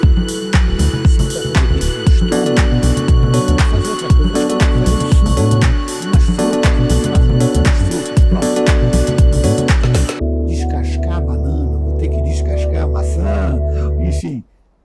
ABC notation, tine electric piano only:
X:1
M:4/4
L:1/16
Q:"Swing 16ths" 1/4=118
K:D
V:1 name="Tine electric piano"
z16 | z2 [B,DFAd] [B,DFAd]6- [B,DFAd] [B,DFAc]2 z4 | z2 [B,DFAd] [B,DFAd]6- [B,DFAd] [B,DFAc]2 z4 | z2 [B,DFAd] [B,DFAd]6- [B,DFAd] [B,DFAc]2 z4 |
z2 [B,DFAd] [B,DFAd]6- [B,DFAd] [B,DFAc]2 z4 | [B,EFAd]16- | [B,EFAd]16 |]